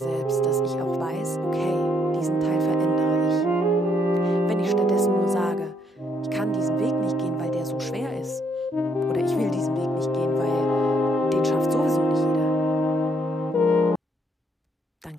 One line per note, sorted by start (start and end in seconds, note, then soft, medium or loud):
0.00 1.02 C3 medium
0.00 1.04 C4 medium
0.00 0.24 G4 medium
0.00 1.04 G4 medium
0.25 0.68 G#4 medium
0.66 0.88 G4 medium
0.86 1.08 F4 medium
1.04 3.38 D#3 medium
1.04 2.20 C4 medium
1.04 2.20 G4 medium
1.04 1.45 G4 medium
1.44 2.23 F4 medium
2.22 3.39 C4 medium
2.22 3.45 D#4 medium
2.22 3.39 G4 medium
3.40 4.68 F3 medium
3.40 4.68 D4 medium
3.40 3.64 F4 medium
3.40 4.01 G#4 medium
3.62 3.81 G#4 medium
3.82 4.69 G4 medium
4.01 4.49 G4 medium
4.66 5.67 G3 medium
4.66 5.67 B3 medium
4.66 5.65 F4 medium
4.66 5.10 G#4 medium
5.09 5.67 G4 medium
5.98 8.34 C3 soft
5.98 8.34 C4 medium
5.98 8.24 D#4 medium
5.98 7.22 D#5 soft
7.36 7.84 C5 medium
7.83 8.30 A#4 medium
8.29 8.72 C5 medium
8.72 11.18 C3 medium
8.72 13.49 C4 medium
8.72 8.93 D#4 medium
8.72 13.50 D#4 medium
8.95 9.18 G4 medium
9.16 9.39 F4 medium
9.37 9.58 D4 medium
9.56 9.79 D#4 medium
9.77 9.99 F4 medium
9.98 10.42 G4 medium
10.41 11.20 G#4 loud
11.20 13.50 D#3 medium
11.20 11.59 G4 medium
11.57 12.37 F4 medium
12.35 13.37 D#4 medium
13.53 13.96 F3 medium
13.53 13.96 G#3 medium
13.53 13.96 D4 medium
13.53 13.94 A#4 loud